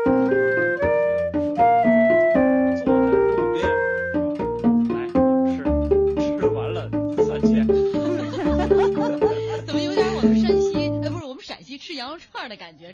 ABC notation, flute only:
X:1
M:11/8
L:1/8
Q:1/4=118
K:Bblyd
V:1 name="Flute"
B c2 d2 z f e2 d2 | B3 c2 z6 | z8 z3 | z8 z3 |]